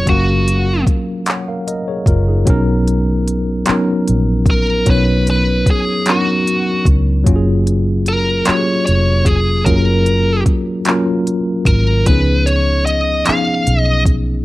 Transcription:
0.00 0.06 F#3 medium
0.00 0.07 A#3 medium
0.00 0.08 C#4 medium
0.00 2.09 F4 medium
0.00 1.89 G#4 medium
0.06 0.83 F#1 medium
0.06 0.86 F#3 medium
0.06 0.86 A#3 medium
0.06 0.87 C#4 medium
0.06 0.84 F#4 medium
0.06 0.88 F5 medium
0.06 kick medium
0.06 closed hi-hat medium
0.11 0.88 A#4 medium
0.48 closed hi-hat soft
0.87 muted fingered electric bass stroke soft
0.87 kick medium
0.87 closed hi-hat soft
1.26 1.47 C#5 soft
1.26 1.46 F#5 medium
1.26 clap loud
1.26 closed hi-hat medium
1.48 1.67 A#4 medium
1.48 1.67 F5 medium
1.67 1.86 A#4 medium
1.67 1.86 D#5 medium
1.67 closed hi-hat soft
1.88 2.07 G#4 medium
1.88 2.06 C#5 medium
2.06 2.43 F#1 medium
2.06 2.27 F4 medium
2.06 2.26 A#4 medium
2.06 kick medium
2.06 closed hi-hat medium
2.28 2.48 D#4 soft
2.28 2.65 G#4 medium
2.45 3.63 B1 loud
2.45 3.26 F#3 medium
2.45 3.26 B3 medium
2.45 3.27 C#4 medium
2.45 3.28 D#4 medium
2.45 kick loud
2.45 closed hi-hat medium
2.50 3.28 A#4 loud
2.88 closed hi-hat soft
3.28 closed hi-hat soft
3.66 4.46 F#3 medium
3.66 4.47 B3 medium
3.66 4.48 C#4 medium
3.66 muted fingered electric bass stroke soft
3.66 clap loud
3.66 closed hi-hat medium
3.70 4.48 D#4 medium
3.70 4.49 A#4 medium
4.08 4.84 A#1 medium
4.08 closed hi-hat soft
4.46 kick medium
4.46 closed hi-hat medium
4.50 4.90 A#4 medium
4.86 5.63 B1 loud
4.86 5.66 F#3 medium
4.86 5.67 B3 medium
4.86 5.67 C#4 medium
4.86 5.68 D#4 medium
4.86 kick medium
4.86 closed hi-hat medium
4.90 5.26 B4 loud
4.90 5.68 C#5 medium
5.27 5.70 B4 medium
5.27 closed hi-hat medium
5.66 muted fingered electric bass stroke soft
5.66 kick medium
5.66 closed hi-hat soft
5.71 6.10 G#4 medium
6.06 6.86 F#3 medium
6.06 6.87 B3 medium
6.06 6.87 C#4 medium
6.06 6.14 D4 soft
6.06 clap loud
6.06 closed hi-hat medium
6.10 6.85 F#4 medium
6.10 6.88 A#4 medium
6.16 6.91 D#4 medium
6.47 closed hi-hat soft
6.85 7.23 C#2 medium
6.85 kick medium
6.85 closed hi-hat medium
7.24 8.43 F#1 loud
7.24 8.05 F#3 medium
7.24 8.06 A#3 medium
7.24 8.07 C#4 medium
7.24 8.07 F4 medium
7.24 kick medium
7.24 closed hi-hat medium
7.30 7.35 F#4 medium
7.36 8.11 G#4 medium
7.67 closed hi-hat soft
8.06 8.49 A#4 medium
8.06 closed hi-hat soft
8.45 9.26 F#3 medium
8.45 9.26 A#3 medium
8.45 9.27 C#4 medium
8.45 9.28 F4 medium
8.45 8.85 C#5 medium
8.45 muted fingered electric bass stroke soft
8.45 clap loud
8.45 closed hi-hat medium
8.50 8.55 G4 medium
8.57 9.32 G#4 medium
8.86 9.64 F1 medium
8.86 9.28 C#5 medium
8.86 closed hi-hat soft
9.25 9.65 G#4 medium
9.25 kick medium
9.25 closed hi-hat medium
9.65 10.43 F#1 loud
9.65 10.46 F#3 medium
9.65 10.46 A#3 medium
9.65 10.47 C#4 medium
9.65 10.47 F4 medium
9.65 10.42 A#4 medium
9.65 kick loud
9.65 closed hi-hat medium
9.69 9.75 G#4 medium
9.76 10.51 A#4 medium
10.06 closed hi-hat soft
10.46 muted fingered electric bass stroke soft
10.46 kick medium
10.46 closed hi-hat soft
10.85 11.66 F#3 medium
10.85 11.67 A#3 medium
10.85 11.67 C#4 medium
10.85 clap loud
10.85 closed hi-hat medium
10.89 11.68 F4 medium
10.89 11.68 A#4 medium
11.27 closed hi-hat soft
11.65 12.03 G#1 loud
11.65 12.07 A#4 medium
11.65 kick medium
11.65 closed hi-hat medium
12.06 13.23 C#2 loud
12.06 12.86 F3 medium
12.06 12.87 B3 medium
12.06 12.87 C#4 medium
12.06 12.88 D#4 medium
12.06 12.48 B4 medium
12.06 kick medium
12.06 closed hi-hat medium
12.11 12.89 G#4 medium
12.46 12.84 C#5 medium
12.46 closed hi-hat medium
12.86 13.26 D#5 loud
12.86 closed hi-hat soft
13.25 14.06 F3 medium
13.25 14.06 B3 medium
13.25 14.07 C#4 medium
13.25 14.08 D#4 medium
13.25 13.82 F5 medium
13.25 muted fingered electric bass stroke soft
13.25 clap loud
13.25 closed hi-hat medium
13.30 14.08 G#4 medium
13.67 14.43 B1 medium
13.67 closed hi-hat soft
13.82 14.02 D#5 medium
14.05 kick medium
14.05 closed hi-hat medium

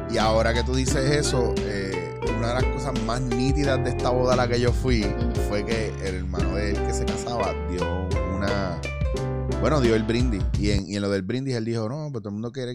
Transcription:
0.00 0.16 E2 medium
0.00 0.50 B2 medium
0.00 0.49 G3 medium
0.00 0.51 D4 medium
0.00 0.51 E4 medium
0.00 0.17 E5 medium
0.19 0.85 C#2 medium
0.19 0.52 G5 medium
0.19 snare medium
0.19 closed hi-hat medium
0.54 0.86 A5 medium
0.54 snare soft
0.54 closed hi-hat medium
0.74 closed hi-hat soft
0.87 1.54 C2 medium
0.87 1.11 G3 medium
0.87 1.12 B3 medium
0.87 1.13 D4 medium
0.87 1.13 E4 medium
0.87 kick loud
0.87 closed hi-hat medium
0.91 1.25 E4 medium
1.21 2.12 G3 medium
1.21 2.12 B3 medium
1.21 2.13 D4 medium
1.21 2.14 G4 medium
1.21 1.77 G4 medium
1.21 closed hi-hat medium
1.57 2.23 B1 medium
1.57 snare loud
1.57 closed hi-hat medium
1.77 1.95 F4 medium
1.92 2.22 A4 medium
1.92 closed hi-hat medium
2.22 2.95 A1 loud
2.22 2.54 G3 medium
2.22 2.55 B3 medium
2.22 2.27 A#4 medium
2.27 2.55 C4 medium
2.27 2.56 E4 medium
2.27 2.62 B4 medium
2.27 closed hi-hat medium
2.58 3.25 G3 medium
2.58 3.26 B3 medium
2.58 3.27 C4 medium
2.58 kick medium
2.58 closed hi-hat medium
2.63 3.27 D4 medium
2.63 3.33 A4 medium
2.95 3.61 F#1 medium
2.95 snare medium
2.95 closed hi-hat medium
3.31 3.63 G4 medium
3.31 closed hi-hat medium
3.49 kick medium
3.62 4.30 F1 medium
3.62 3.87 G#3 medium
3.62 3.88 C4 medium
3.62 3.88 D#4 medium
3.62 3.89 G4 medium
3.62 closed hi-hat medium
3.67 6.03 F4 medium
3.96 4.87 G#3 medium
3.96 4.88 C4 medium
3.96 4.88 D#4 medium
3.96 4.89 G4 medium
3.96 closed hi-hat medium
4.32 4.99 G#1 medium
4.32 snare loud
4.32 closed hi-hat medium
4.67 kick medium
4.67 closed hi-hat medium
4.88 kick medium
5.00 5.68 A#1 loud
5.00 5.30 G#3 medium
5.00 5.30 C4 medium
5.00 5.31 D4 medium
5.00 5.32 F4 medium
5.00 closed hi-hat medium
5.21 kick medium
5.34 6.01 G#3 medium
5.34 6.02 C4 medium
5.34 6.02 D4 medium
5.34 kick medium
5.34 closed hi-hat medium
5.38 6.03 F4 medium
5.71 6.36 C#2 medium
5.71 snare medium
5.71 closed hi-hat medium
6.06 snare soft
6.06 closed hi-hat medium
6.37 7.05 C2 medium
6.37 6.62 G3 medium
6.37 6.63 B3 medium
6.37 6.64 D4 medium
6.37 6.64 E4 medium
6.37 kick medium
6.37 closed hi-hat medium
6.42 6.77 E4 medium
6.72 7.63 G3 medium
6.72 7.63 B3 medium
6.72 7.64 D4 medium
6.72 closed hi-hat medium
6.76 7.65 G4 medium
6.76 7.41 G4 medium
7.08 7.74 D2 medium
7.08 snare loud
7.08 closed hi-hat medium
7.40 7.45 B4 medium
7.40 closed hi-hat medium
7.46 7.80 A4 medium
7.78 8.44 E2 medium
7.78 8.15 B4 loud
7.78 closed hi-hat medium
8.10 8.78 B2 medium
8.10 8.77 G3 medium
8.10 8.78 D4 medium
8.10 8.79 E4 medium
8.10 kick medium
8.10 closed hi-hat medium
8.16 8.50 C5 medium
8.47 9.12 C#2 medium
8.47 8.81 B4 loud
8.47 snare medium
8.47 closed hi-hat medium
8.83 9.05 D5 loud
8.83 closed hi-hat medium
9.01 10.79 C5 medium
9.01 kick medium
9.14 9.81 C2 medium
9.14 9.39 G3 medium
9.14 9.40 B3 medium
9.14 9.40 D4 medium
9.14 9.41 G4 medium
9.14 closed hi-hat medium
9.49 10.40 B2 medium
9.49 10.39 G3 medium
9.49 10.41 D4 medium
9.49 closed hi-hat medium
9.53 10.41 E4 medium
9.84 10.50 B1 medium
9.84 snare loud
9.84 closed hi-hat medium
10.20 kick medium
10.20 closed hi-hat medium
10.40 kick medium
10.54 10.79 C2 loud
10.54 kick medium
10.54 closed hi-hat medium
10.73 kick medium

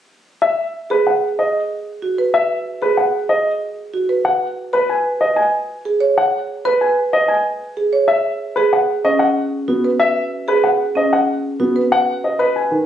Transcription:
0.42 0.63 E5 medium
0.90 1.11 G#4 medium
0.90 1.11 B4 medium
1.07 1.27 F#5 soft
1.39 1.59 D#5 medium
2.02 2.23 F#4 soft
2.18 2.39 B4 soft
2.34 2.55 E5 medium
2.82 3.03 G#4 medium
2.82 3.03 B4 medium
2.97 3.19 F#5 soft
3.29 3.50 D#5 medium
3.94 4.14 F#4 soft
4.09 4.30 B4 soft
4.25 4.46 F#5 medium
4.73 4.94 B4 medium
4.89 5.10 G#5 soft
5.21 5.42 D#5 medium
5.36 5.58 G#5 medium
5.85 6.06 G#4 medium
6.00 6.22 C#5 medium
6.18 6.38 F#5 medium
6.65 6.86 B4 medium
6.81 7.02 G#5 soft
7.13 7.34 D#5 medium
7.28 7.49 G#5 medium
7.77 7.98 G#4 medium
7.93 8.13 C#5 medium
8.08 8.29 E5 medium
8.56 8.77 G#4 medium
8.56 8.77 B4 medium
8.73 8.93 F#5 soft
9.05 9.25 C#4 medium
9.05 9.25 D#5 medium
9.19 9.41 F#5 medium
9.68 9.89 B3 medium
9.68 9.89 F#4 medium
9.85 10.05 B4 medium
10.00 10.21 E5 medium
10.48 10.69 G#4 medium
10.48 10.69 B4 medium
10.64 10.85 F#5 medium
10.95 11.16 C#4 medium
10.95 11.17 D#5 medium
11.13 11.33 F#5 medium
11.60 11.80 B3 medium
11.60 11.80 F#4 medium
11.76 11.96 B4 medium
11.92 12.12 F#5 medium
12.24 12.45 D#5 medium
12.39 12.60 B4 medium
12.56 12.76 G#5 soft
12.71 12.86 D#3 medium

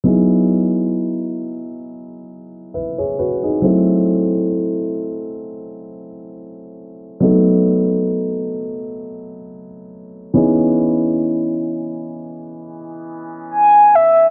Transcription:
0.04 3.59 F#3 medium
0.04 3.59 B3 medium
0.04 2.70 D#4 medium
0.04 2.70 E4 medium
0.04 2.71 G#4 medium
2.74 2.97 B4 soft
2.74 2.97 E5 medium
2.98 3.18 G#4 medium
2.98 3.18 C#5 medium
3.19 3.42 F#4 medium
3.19 3.42 B4 medium
3.43 3.86 D#4 soft
3.43 3.85 G#4 medium
3.62 7.17 F#3 medium
3.62 7.17 A3 medium
3.62 7.17 C4 medium
3.62 7.18 E4 medium
3.62 7.18 A4 medium
7.20 10.30 F#3 medium
7.20 10.31 A3 medium
7.20 10.31 B3 medium
7.20 10.32 D#4 medium
7.20 10.32 A4 medium
10.34 13.88 E3 medium
10.34 13.89 B3 medium
10.34 13.89 C#4 medium
10.34 13.90 D#4 medium
10.34 13.90 G#4 medium
13.50 13.97 G#5 loud
13.95 14.31 E5 medium

